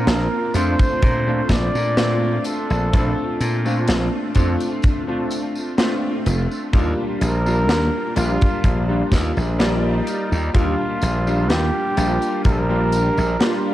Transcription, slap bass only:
0.07 A#1
0.55 F2
1.03 A#2
1.49 A#1
1.75 A#2
2.70 A#1
2.93 A#1
3.40 A#2
3.88 A#1
4.36 F2
6.26 F1
6.73 D#2
7.21 A#1
7.69 D#2
8.17 A#1
8.64 A#1
9.12 D#2
9.37 A#1
10.32 D#2
10.54 D#2
11.02 A#1
11.50 D#2
11.97 A#1
12.45 A#1
13.18 A#1

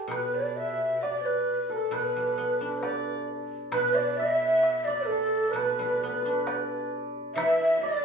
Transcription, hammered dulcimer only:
Already playing: G4 A4
0.10 B4
1.04 D5
1.70 A4
1.92 B4
2.84 D5
3.73 B4
3.96 D5
4.19 E5
4.87 D5
5.11 A4
5.55 B4
5.63 B4
5.70 B4
5.79 B4
5.86 B4
5.95 B4
6.01 B4
6.09 B4
6.14 B4
6.22 B4
6.29 B4
6.46 D5
7.36 E5
7.76 E5
7.83 D5

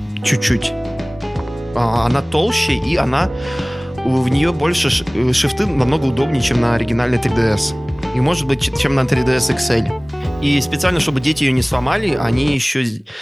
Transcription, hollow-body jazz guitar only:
0.64 E4
1.23 G#4
2.50 A4
3.46 B4
3.98 G4
5.46 G4
6.20 F4
6.57 D#4
7.17 G4
7.31 A4
8.05 A4
8.73 A#4
8.80 B4
9.16 A4
9.53 F4
9.90 A4
10.13 F#4

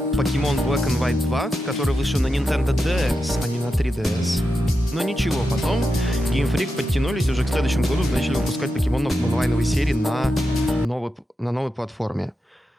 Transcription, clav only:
Already playing: D4 D#4 G4 A#4
0.58 D4 D#4 G4 A#4
0.77 D4 D#4 G4 C5
2.47 D4 D#4 G4 A#4
3.10 D4 D#4 G4 A#4
3.29 D4 D#4 G4 A#4
5.00 D4 D#4 G4 A#4
5.63 D4 D#4 G4 A#4
5.82 D4 D#4 G4 C5
7.52 D4 D#4 G4 A#4
8.15 D4 D#4 G4 A#4
8.35 D4 D#4 G4 A#4
10.05 D4 D#4 G4 A#4
10.68 D4 D#4 G4 A#4

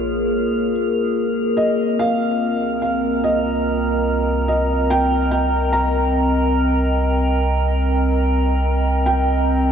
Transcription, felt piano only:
Already playing: C#5
1.57 D#5
1.99 F5
2.82 F5
3.24 D#5
4.48 D#5
4.90 G5
5.31 G5
5.73 A#5
9.06 G5

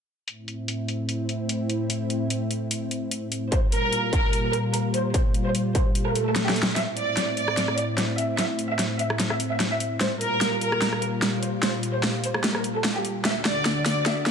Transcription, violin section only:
3.52 C5
3.72 A#4
4.13 A#4
4.53 A#4
4.74 A#4
4.94 C5
5.14 C5
5.45 C5
5.75 C5
6.06 A#4
6.26 A4
6.47 G4
6.76 E5
6.97 D5
7.37 D5
7.78 D5
7.98 D5
8.18 E5
8.38 E5
8.70 E5
8.99 E5
9.30 E5
9.51 E5
9.71 E5
10.01 C5
10.21 A#4
10.61 A#4
11.02 A#4
11.22 A#4
11.43 C5
11.63 C5
11.94 C5
12.24 C5
12.55 A#4
12.75 A4
12.95 G4
13.25 E5
13.45 D5
13.86 D5
14.06 E5
14.26 D5

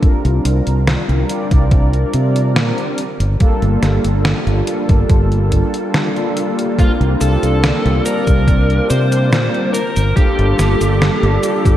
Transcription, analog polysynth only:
0.01 G3 C4 D4 F4 A#4
1.28 G3 C4 D4 F4 D5
3.39 G3 A#3 D4 F4 A4
4.66 G3 A#3 D4 F4 A4
6.77 G3 A#3 C4 D4 F4
8.04 G3 C4 D4 F4 D5
10.15 G3 A#3 D4 F4 A4
11.42 G3 A#3 D4 F4 A4

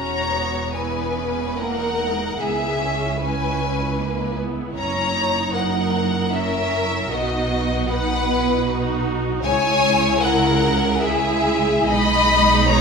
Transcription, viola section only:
Already playing: C#4 F#4
0.32 B3
0.75 E4
1.17 C#4
1.58 A#3 D#4
2.00 G#3
2.40 B3 E4
2.80 C#4
3.21 C#4 E4
4.00 A#3
4.38 B3
4.77 C#4
5.15 D#4
6.34 C#4
7.11 B3 D#4
7.88 D#4
8.26 E4
8.64 D#4 F#4
9.44 G#3 E4
11.01 G#3 E4
11.88 G#3 D#4

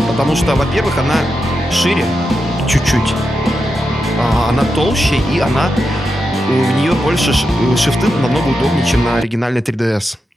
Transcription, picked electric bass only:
0.00 A#1
0.27 A#1
0.56 F1
0.85 F1
1.14 F1
1.43 F1
1.71 F2
2.30 A#1
2.59 C#2
2.88 D1
3.17 D1
3.45 D1
3.74 D1
4.03 A1
4.33 D1
4.61 D1
4.90 F1
5.19 G1
5.48 G1
5.76 G1
6.04 G1
6.33 G2
6.91 C2
7.20 D2
7.49 A#1
7.78 A#1
8.07 A#1
8.34 A#1
8.64 F2
8.93 A#1

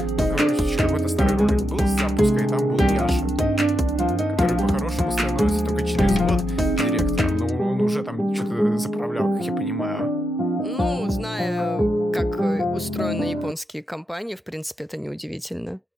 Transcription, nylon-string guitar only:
0.18 D#4 D#5
0.39 D4 D5
0.78 D#4 D#5
1.19 G3 G4
1.39 G#3 G#4
1.78 G3 G4
2.18 G#3 G#4
2.79 G3 G4
2.99 F3 F4
3.39 D#4 D#5
3.59 D4 D5
3.99 F3 F4
4.19 D#4 D#5
4.38 F3 F4
4.58 G3 G4
4.98 F3 F4
5.39 G#3 G#4
5.98 G3 G4
6.19 F3 F4
6.58 D#4 D#5
6.79 D4 D5
7.18 D#4 D#5
7.59 G3 G4
7.79 G#3 G#4
8.18 G3 G4
8.58 G#3 G#4
9.19 G3 G4
9.39 F3 F4
9.79 D#4 D#5
9.99 D4 D5
10.39 F3 F4
10.59 D#4 D#5
10.78 F3 F4
10.98 G3 G4
11.38 F3 F4
11.79 G#3 G#4
12.38 G3 G4
12.59 F3 F4
12.98 D#4 D#5
13.19 D4 D5

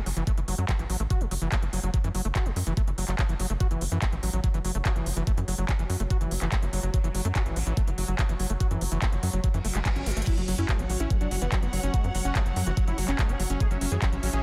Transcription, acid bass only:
0.06 F#3
0.17 E3
0.27 A3
0.37 E3
0.48 F#3
0.58 F#3
0.69 F#3
0.79 E3
0.90 F#3
1.00 A3
1.10 F#4
1.21 F#3
1.31 F#3
1.42 E3
1.52 A3
1.62 E3
1.73 F#3
1.83 F#3
1.94 F#3
2.04 E3
2.15 F#3
2.25 A3
2.35 F#4
2.46 F#3
2.56 F#3
2.67 E3
2.77 A3
2.87 E3
2.98 F#3
3.08 F#3
3.19 F#3
3.29 E3
3.40 F#3
3.50 A3
3.60 F#4
3.71 E3
3.81 F#3
3.92 E3
4.02 A3
4.13 E3
4.23 F#3
4.33 F#3
4.44 F#3
4.54 E3
4.65 F#3
4.75 A3
4.85 F#4
4.96 E3
5.06 F#3
5.17 E3
5.27 A3
5.37 E3
5.48 F#3
5.58 F#3
5.79 E3
5.90 F#3
6.00 A3
6.10 F#4
6.21 E3
6.31 F#3
6.42 E3
6.52 A3
6.63 E3
6.73 F#3
6.83 F#3
6.94 F#3
7.04 E3
7.15 F#3
7.25 A3
7.35 F#4
7.46 E3
7.56 F#3
7.67 E3
7.77 A3
7.87 E3
7.98 F#3
8.08 F#3
8.19 F#3
8.29 E3
8.40 F#3
8.50 A3
8.60 F#4
8.71 E3
8.81 F#3
8.92 E3
9.02 A3
9.12 E3
9.23 F#3
9.33 F#3
9.44 F#3
9.54 E3
9.65 A3
9.75 G#3
9.85 G#3
9.96 C#4
10.06 F#3
10.17 A3
10.27 F#3
10.37 F#3
10.48 F#3
10.58 C#4
10.69 G#3
10.79 C#4
10.90 F#3
11.00 C#4
11.10 G#3
11.21 F#3
11.31 F#3
11.42 E3
11.52 F#3
11.63 F#3
11.73 F#3
11.83 C#4
11.94 G#3
12.04 C#4
12.15 F#3
12.25 C#4
12.35 G#3
12.46 F#3
12.56 F#3
12.67 E3
12.77 F#3
12.88 F#3
12.98 F#3
13.08 C#4
13.19 G#3
13.29 C#4
13.40 F#3
13.50 C#4
13.60 G#3
13.71 F#3
13.81 F#3
13.92 E3
14.02 F#3
14.12 F#3
14.23 F#3
14.33 C#4

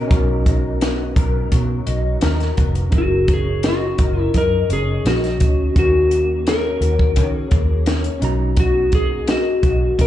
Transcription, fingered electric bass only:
0.11 B1
1.16 B1
1.52 B2
1.87 B1
2.22 D#2
2.58 F1
2.92 F#1
3.98 F#1
4.35 F#2
4.69 F#1
5.05 A#1
5.41 D2
5.76 D#2
6.81 D#2
7.17 D#3
7.52 D#2
8.22 B1
9.63 B1
9.98 B2

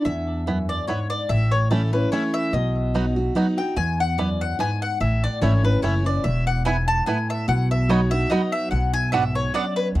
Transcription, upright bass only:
0.05 E2
1.29 A1
2.53 B1
3.77 E2
5.01 A1
5.42 G#1
5.83 F#1
6.25 E1
7.48 B1
8.72 B1
9.95 E2

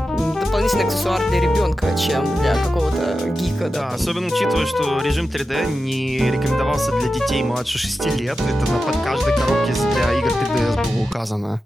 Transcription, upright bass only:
0.07 B1
0.18 G1
0.45 F#1
0.73 G1
1.27 C2
1.71 E2
1.82 F2
2.36 C2
2.91 E2
3.46 G#2
4.00 A2
4.55 E2
5.09 D2
5.52 muted upright bass stroke
5.64 G1
6.08 muted upright bass stroke
6.19 C2
6.73 A1
7.29 D2
7.84 G1
8.11 B1
8.39 C2
8.65 D2
8.94 E2
9.21 C2
9.48 A#1
9.75 C#2
10.02 D#2
10.30 A#1
10.57 G#1
10.84 C2

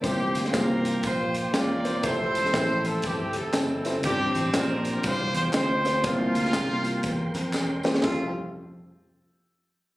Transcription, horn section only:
0.05 A#3 G4
0.54 F4 G4 A#4
1.05 F4 G4 C5
1.37 C5
1.54 F4 A#4 D5
2.04 E4 A4 C5
2.86 A4
3.05 C4 E4 G4
3.36 C4 E4 A4
4.05 C4 D4 G4
4.54 D4 F4 A#4
5.06 F4 C5
5.34 C5
5.54 F4 C5
6.04 A#3 F4
8.03 F4

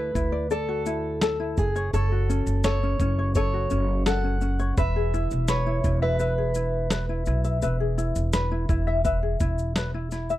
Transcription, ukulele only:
Already playing: E4 F#4 A4 D5
0.15 E4
0.32 D5
0.51 A4 D5
0.69 F#4
0.86 E4
1.22 A4
1.40 E4
1.76 C#5
1.94 A4 C#5
2.12 F#4
2.29 C#4
2.65 A4
2.83 C#4
3.01 C#4
3.19 C#5
3.36 A4 C#5
3.53 F#4
3.71 C#4
4.06 A4
4.24 C#4
4.41 C#4
4.59 C#5
4.78 B4 E5
4.96 G#4
5.14 E4
5.49 B4
5.67 E4
5.84 E4
6.02 E5
6.19 B4 E5
6.38 G#4
6.55 E4
6.91 B4
7.09 E4
7.27 E4
7.44 E5
7.62 B4 E5
7.80 G#4
7.98 E4
8.33 B4
8.51 E4
8.69 E4
8.87 E5
9.04 B4 E5
9.23 G#4
9.41 E4
9.76 B4
9.94 E4
10.12 E4
10.30 E5

